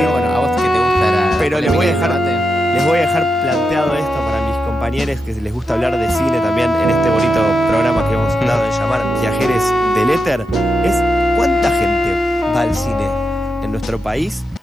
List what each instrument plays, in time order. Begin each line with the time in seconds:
Already playing: upright bass E2, grand piano F#3 B3 D4 E4 G#4, tenor saxophone B3
0.57 tenor saxophone F#4, brush sweep, snare, hi-hat pedal
0.95 upright bass F#2
1.30 upright bass E2, snare
1.66 upright bass F#2, grand piano F#3 A#3 C#4 F4 G#4, tenor saxophone F4, brush sweep, snare
2.78 brush sweep, snare, hi-hat pedal
3.51 tenor saxophone D#4, grand piano F4 A#4 C5, snare
3.87 upright bass C#2, tenor saxophone C#4, brush sweep
4.98 brush sweep, snare, hi-hat pedal
5.68 tenor saxophone E4
5.81 tenor saxophone F4
6.08 upright bass E2, brush sweep, snare
6.15 tenor saxophone E4
6.84 grand piano D3 G3 B3 E4 B4
7.18 brush sweep, snare, hi-hat pedal
7.95 upright bass G#1
8.00 tenor saxophone C#4
8.28 upright bass A1, brush sweep
9.02 grand piano G3 B3
9.07 grand piano C#4 E4
9.12 grand piano A4
9.40 tenor saxophone F#4, brush sweep, snare, hi-hat pedal
10.15 snare
10.49 upright bass B1, grand piano B2 F#3 C#4 A#4, brush sweep, snare
10.53 grand piano D#4, tenor saxophone F4
11.62 brush sweep, snare, hi-hat pedal
12.42 tenor saxophone D#4
12.70 upright bass F#1, brush sweep, snare
12.75 tenor saxophone C#4
13.82 brush sweep, snare, hi-hat pedal
14.16 upright bass B1
14.52 upright bass C#2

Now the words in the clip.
Pero bueno, a vos que te gusta la, la Pero les voy a dejar- Les voy a dejar planteado esto para mis compañeros que les gusta hablar de cine también en este bonito programa que hemos dado de llamar Viajeres del Éter. Es cuánta gente va al cine en nuestro país.